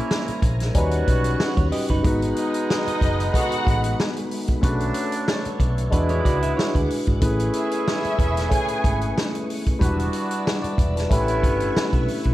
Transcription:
Already playing: A#3 C#4 E4 G#4 A#4 C5 G#5 A#5
0.11 snare
0.28 muted fingered electric bass stroke, closed hi-hat
0.42 A#1, kick, closed hi-hat
0.60 snare, closed hi-hat
0.75 D#2 G3 B3 C#4 D#4 F#4 B4 F#5 C#6, kick, closed hi-hat
0.91 closed hi-hat
1.08 B1, kick, closed hi-hat
1.24 closed hi-hat
1.40 snare
1.57 D#2 C#5, kick, closed hi-hat
1.72 G4 D#5, open hi-hat
1.89 F#1 D#4 B4, kick, closed hi-hat
2.03 G#1 G#3 B3 D#4 F#4 G#4 B4 F#5 B5, kick, closed hi-hat
2.22 closed hi-hat
2.36 D#4 D#5, closed hi-hat
2.54 closed hi-hat
2.69 D#4 D#5, snare
2.87 muted fingered electric bass stroke, closed hi-hat
3.01 F#1, kick, closed hi-hat
3.20 closed hi-hat
3.33 G#3 B3 D#4 F#4 A4 F#5, kick, closed hi-hat
3.43 B4
3.52 closed hi-hat
3.67 A1, kick, closed hi-hat
3.84 closed hi-hat
4.00 snare
4.16 closed hi-hat
4.31 open hi-hat
4.48 kick, closed hi-hat
4.61 B1 F#3 A3 C#4 D4 F#4 A4 B4 C#5 C#6, kick, closed hi-hat
4.80 closed hi-hat
4.94 closed hi-hat
5.12 closed hi-hat
5.28 snare
5.45 muted fingered electric bass stroke, closed hi-hat
5.60 B1, kick, closed hi-hat
5.78 closed hi-hat
5.90 E2 G#3 B3 D4 E4 F#4 G#4 B4 F#5 D6, kick, closed hi-hat
6.09 E4 C#5, closed hi-hat
6.25 C#2 F#4 D5, kick, closed hi-hat
6.42 G#4 E5, closed hi-hat
6.57 E4 C#5, snare
6.75 D2 D4 B4, kick, closed hi-hat
6.90 open hi-hat
7.07 G#1, kick, closed hi-hat
7.20 A1 A3 C#4 E4 G#4 B4 G#5 C#6, kick, closed hi-hat
7.39 closed hi-hat
7.53 E4 E5, closed hi-hat
7.71 closed hi-hat
7.86 E4 E5, snare
8.04 muted fingered electric bass stroke, closed hi-hat
8.19 E1, kick, closed hi-hat
8.37 snare, closed hi-hat
8.49 A3 C#4 E4 G#4 B4 G#5, kick, closed hi-hat
8.68 closed hi-hat
8.84 G#1, kick, closed hi-hat
9.01 closed hi-hat
9.18 snare
9.35 closed hi-hat
9.50 open hi-hat
9.66 kick, closed hi-hat
9.79 E1 G3 B3 D4 E4 F#4 B4 D5 E5 E6, kick, closed hi-hat
9.99 closed hi-hat
10.13 closed hi-hat
10.31 closed hi-hat
10.45 D4 B4, snare
10.62 F#4 D5, muted fingered electric bass stroke, closed hi-hat
10.78 E1, kick, closed hi-hat
10.96 D4 B4, snare, closed hi-hat
11.09 A1 A3 B3 C#4 E4 G4 B4 C#6, kick, closed hi-hat
11.28 closed hi-hat
11.43 G1, kick, closed hi-hat
11.60 closed hi-hat
11.77 muted fingered electric bass stroke, snare
11.93 B1, kick, closed hi-hat
12.08 open hi-hat
12.24 B1, kick, closed hi-hat

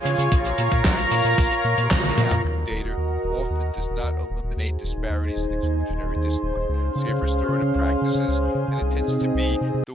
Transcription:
Already playing: F4 G#4 C#5 G#5
0.05 C#3, closed hi-hat, cabasa
0.18 C#3, closed hi-hat, cabasa
0.32 A#1 A#4 A#5, kick, closed hi-hat, cabasa
0.45 closed hi-hat, cabasa
0.58 A#2, closed hi-hat, cabasa
0.71 A#2, kick, closed hi-hat, cabasa
0.84 A#1, kick, snare, clap, closed hi-hat, cabasa
0.98 closed hi-hat, cabasa
1.11 A#2, closed hi-hat, cabasa
1.24 A#2, closed hi-hat, cabasa
1.38 A#1, kick, closed hi-hat, cabasa
1.51 closed hi-hat
1.65 A#2, cabasa
1.78 A#2, closed hi-hat, cabasa
1.91 A#1, kick, snare, clap, closed hi-hat, high tom, cabasa
2.04 closed hi-hat, high tom, cabasa
2.18 A#2, closed hi-hat, mid tom, cabasa
2.31 A#2, closed hi-hat, mid tom, cabasa
2.44 D#2 F#4 A#4 D#5 A#5
2.71 D#1
2.84 D#1
2.97 D#2
3.24 D#1
3.37 D#1
3.50 D#2
3.77 D#1
3.90 D#1
4.03 D#2
4.30 D#1
4.43 D#1
4.56 D#2 D#4 G#4 C5 G#5
4.83 D#1
4.96 D#1
5.10 D#2
5.36 D#1
5.50 D#1
5.63 D#2
5.89 D#1
6.03 D#1
6.16 D#2
6.42 D#1
6.56 D#1
6.69 C#2 C#4 F5
6.96 C#3
7.09 C#3
7.22 C#2
7.49 C#3
7.62 C#3
7.75 C#2
8.02 C#3
8.15 C#3
8.28 C#2
8.55 C#3
8.68 C#3
8.81 C2 C4 D#4 D#5
9.08 C3
9.21 C3
9.35 C2
9.61 C3
9.74 C3

